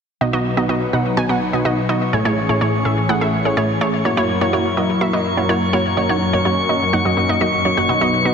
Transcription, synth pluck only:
0.21 B2 B3 D#4 F#4 D#5
0.33 B2 B3 D#4 F#4 D#5
0.57 B2 B3 D#4 F#4 D#5
0.69 B2 B3 D#4 F#4 D#5
0.93 B2 B3 D#4 F#4 F#5
1.17 B2 B3 D#4 F#4 G#5
1.29 B2 B3 D#4 F#4 F#5
1.53 B2 B3 D#4 F#4 D#5
1.65 B2 B3 D#4 F#4 D#5
1.89 B3 D#4 F#4 D#5
2.13 A2 A3 E4 G#4 C#5
2.25 A2 A3 E4 G#4 C#5
2.49 A2 A3 E4 G#4 C#5
2.61 A2 A3 E4 G#4 C#5
2.85 A2 A3 E4 G#4 E5
3.09 A2 A3 E4 G#4 F#5
3.21 A2 A3 E4 G#4 E5
3.45 A2 A3 E4 G#4 C#5
3.57 A2 A3 E4 G#4 C#5
3.81 A3 E4 G#4 C#5
4.05 A#3 E4 F#4 C#5
4.17 A#3 E4 F#4 C#5
4.41 A#3 E4 F#4 C#5
4.53 A#3 E4 F#4 C#5
4.77 A#3 E4 F#4 D#5
5.01 A#3 E4 F#4 E5
5.13 A#3 E4 F#4 D#5
5.37 A#3 E4 F#4 C#5
5.49 A#3 E4 F#4 C#5
5.73 A#3 E4 F#4 C#5
5.97 F#2 A#3 D#4 F#4 C#5
6.09 F#2 A#3 D#4 F#4 C#5
6.33 F#2 A#3 D#4 F#4 C#5
6.45 F#2 A#3 D#4 F#4 C#5
6.69 F#2 A#3 D#4 F#4 D#5
6.93 F#2 A#3 D#4 F#4 F#5
7.05 F#2 A#3 D#4 F#4 D#5
7.17 F#2 A#3 D#4 F#4 D#5
7.29 F#2 A#3 D#4 F#4 D#5
7.41 F#2 A#3 D#4 F#4 D#5
7.65 F#2 A#3 D#4 F#4 C#5
7.77 F#2 A#3 D#4 F#4 F#5
7.89 B2 B3 D#4 F#4 D#5
8.01 B2 B3 D#4 F#4 D#5
8.25 B2 B3 D#4 F#4 D#5

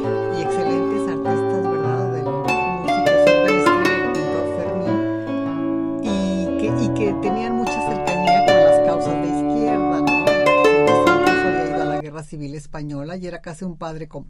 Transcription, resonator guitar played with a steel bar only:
Already playing: A4
2.48 A5
2.88 F5
3.06 D5
3.27 C5
3.48 A4
3.66 F4
3.85 F#4
7.67 A5
8.07 A5
8.27 F5
8.48 D5
10.07 A5
10.27 D5
10.46 C5
10.64 A4
10.87 C5
11.07 F4
11.26 F#4

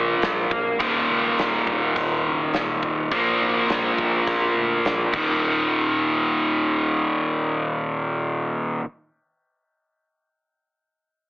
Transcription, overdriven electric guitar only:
Already playing: A#2 F3 A#3
0.80 D#2 A#2 D#3
3.11 A#2 F3 A#3
5.13 D#2 A#2
5.17 D#3

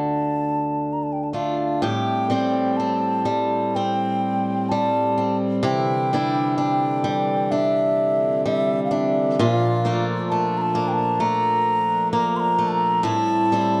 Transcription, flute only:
Already playing: A5
0.93 A#5
1.03 A5
1.13 G5
1.23 A5
1.34 F5
1.82 G5
2.77 A5
3.75 G5
4.69 A5
5.64 G5
6.58 G5
7.51 E5
8.46 E5
8.84 F5
8.93 E5
9.39 F5
10.30 A5
10.58 A5 A#5
10.88 G5
10.93 A5
11.21 A#5
12.12 A#5
12.37 A#5 C6
12.68 A5 A#5
13.04 A5

